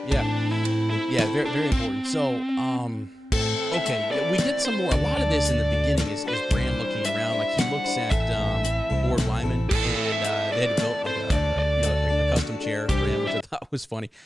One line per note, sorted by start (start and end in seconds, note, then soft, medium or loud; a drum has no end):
0.00 0.12 D4 soft
0.00 0.12 G4 soft
0.00 0.12 B4 medium
0.10 0.65 A2 medium
0.10 0.96 A2 medium
0.10 0.65 E3 medium
0.10 0.63 A3 medium
0.10 0.63 C4 medium
0.10 0.53 D4 medium
0.10 0.64 E4 medium
0.10 0.66 A4 medium
0.10 kick loud
0.10 ride medium
0.51 0.89 E4 loud
0.64 0.91 A3 medium
0.64 0.92 C4 medium
0.64 0.91 E4 medium
0.64 0.90 A4 medium
0.64 ride medium
0.90 1.17 A3 soft
0.90 1.18 C4 soft
0.90 1.41 E4 medium
0.90 1.19 E4 soft
0.90 1.18 A4 soft
1.18 1.45 A3 medium
1.18 1.45 C4 medium
1.18 1.45 E4 medium
1.18 1.44 A4 medium
1.18 snare medium
1.18 ride medium
1.45 1.73 A3 soft
1.45 1.73 C4 soft
1.45 1.72 D4 medium
1.45 1.72 E4 soft
1.45 1.72 A4 soft
1.72 2.75 C4 medium
1.72 kick loud
1.72 crash medium
3.32 3.53 A2 loud
3.32 3.86 A2 medium
3.32 3.86 E3 medium
3.32 3.85 A3 medium
3.32 3.85 C4 medium
3.32 3.86 E4 medium
3.32 3.74 A4 medium
3.32 3.87 A4 medium
3.32 kick loud
3.32 crash loud
3.74 4.11 E5 loud
3.85 4.12 A3 medium
3.85 4.12 C4 medium
3.85 4.12 E4 medium
3.85 4.11 A4 medium
3.85 closed hi-hat medium
4.11 4.37 A3 soft
4.11 4.38 C4 soft
4.11 4.38 E4 soft
4.11 4.39 A4 medium
4.11 4.61 D5 medium
4.38 4.90 A3 medium
4.38 4.91 C4 medium
4.38 4.91 E4 medium
4.38 4.92 A4 medium
4.38 snare medium
4.38 closed hi-hat medium
4.65 4.92 C5 loud
4.91 5.13 D2 loud
4.91 5.44 D3 medium
4.91 5.43 A3 medium
4.91 5.45 D4 medium
4.91 5.44 F#4 medium
4.91 5.45 A4 medium
4.91 5.17 D5 medium
4.91 kick loud
4.91 closed hi-hat medium
5.17 6.02 D2 medium
5.17 5.94 D5 medium
5.44 5.71 A3 medium
5.44 5.72 D4 medium
5.44 5.71 F#4 medium
5.44 5.70 A4 medium
5.44 closed hi-hat medium
5.71 5.97 D4 soft
5.71 5.98 F#4 soft
5.71 5.98 A4 medium
5.97 6.24 A3 medium
5.97 6.25 D4 medium
5.97 6.24 F#4 medium
5.97 6.23 A4 medium
5.97 snare medium
5.97 closed hi-hat medium
6.24 6.50 D4 soft
6.24 6.52 F#4 medium
6.24 6.51 A4 medium
6.28 7.08 C5 medium
6.51 6.72 C2 loud
6.51 7.04 C3 medium
6.51 7.08 E3 medium
6.51 7.02 G3 medium
6.51 7.03 D4 medium
6.51 7.05 E4 medium
6.51 7.06 C5 medium
6.51 kick loud
6.51 closed hi-hat medium
7.03 7.31 G3 medium
7.03 7.31 D4 medium
7.03 7.31 E4 medium
7.03 7.29 C5 medium
7.03 7.60 E5 medium
7.03 closed hi-hat medium
7.30 7.56 G3 soft
7.30 7.57 D4 soft
7.30 7.58 E4 medium
7.30 7.57 C5 medium
7.57 7.84 G3 medium
7.57 7.85 D4 medium
7.57 7.84 E4 medium
7.57 7.83 C5 medium
7.57 8.13 F#5 loud
7.57 snare medium
7.57 closed hi-hat medium
7.84 8.10 G3 soft
7.84 8.10 D4 soft
7.84 8.10 E4 soft
7.84 8.11 C5 soft
8.10 8.32 A1 loud
8.10 8.63 A2 medium
8.10 9.71 E3 medium
8.10 8.63 A3 medium
8.10 8.64 C4 medium
8.10 8.64 E4 medium
8.10 8.65 A4 medium
8.10 9.13 E5 medium
8.10 kick loud
8.10 closed hi-hat medium
8.37 8.79 A1 loud
8.63 8.90 A3 medium
8.63 8.91 C4 medium
8.63 8.90 E4 medium
8.63 8.88 A4 medium
8.63 closed hi-hat medium
8.90 9.15 C2 loud
8.90 9.16 A3 medium
8.90 9.17 C4 medium
8.90 9.17 E4 medium
8.90 9.17 A4 medium
9.17 9.41 B1 medium
9.17 9.44 A3 medium
9.17 9.44 C4 medium
9.17 9.43 E4 medium
9.17 9.42 A4 medium
9.17 snare medium
9.17 closed hi-hat medium
9.43 9.67 A1 medium
9.43 9.71 A3 soft
9.43 9.71 C4 medium
9.43 9.71 E4 medium
9.43 9.70 A4 medium
9.69 9.92 A1 medium
9.69 10.24 A2 medium
9.69 10.24 E3 medium
9.69 10.24 A3 medium
9.69 10.24 C4 medium
9.69 10.25 E4 loud
9.69 10.11 A4 medium
9.69 kick loud
9.69 crash medium
9.73 10.27 A4 medium
10.12 10.52 E5 loud
10.24 10.50 A3 medium
10.24 10.51 C4 medium
10.24 10.51 E4 medium
10.24 10.50 A4 medium
10.24 closed hi-hat medium
10.51 10.77 A3 soft
10.51 10.77 C4 soft
10.51 10.78 E4 soft
10.51 10.77 A4 medium
10.51 11.01 D5 medium
10.77 11.04 A3 medium
10.77 11.04 C4 medium
10.77 11.05 E4 medium
10.77 11.03 A4 medium
10.77 snare medium
10.77 closed hi-hat medium
11.05 11.30 A3 soft
11.05 11.31 C4 soft
11.05 11.31 E4 medium
11.05 11.30 A4 medium
11.05 11.32 C5 loud
11.30 11.51 D2 loud
11.30 11.84 D3 medium
11.30 11.82 A3 medium
11.30 11.83 D4 medium
11.30 11.84 F#4 medium
11.30 11.84 A4 loud
11.30 11.58 D5 medium
11.30 kick loud
11.30 closed hi-hat medium
11.56 12.40 D2 medium
11.56 12.33 D5 loud
11.83 12.09 A3 medium
11.83 12.10 D4 medium
11.83 12.09 F#4 medium
11.83 12.08 A4 medium
11.83 closed hi-hat medium
12.09 12.35 D4 soft
12.09 12.35 F#4 soft
12.09 12.36 A4 medium
12.35 12.62 A3 medium
12.35 12.62 D4 medium
12.35 12.61 F#4 medium
12.35 12.59 A4 medium
12.35 snare medium
12.35 closed hi-hat medium
12.61 12.89 D4 medium
12.61 12.89 F#4 medium
12.61 12.88 A4 medium
12.89 13.10 C2 medium
12.89 13.40 C3 medium
12.89 13.40 E3 medium
12.89 13.40 G3 medium
12.89 13.40 D4 medium
12.89 13.40 E4 loud
12.89 13.30 G4 medium
12.89 13.40 C5 medium
12.89 kick loud
12.89 closed hi-hat medium
13.27 13.40 E5 loud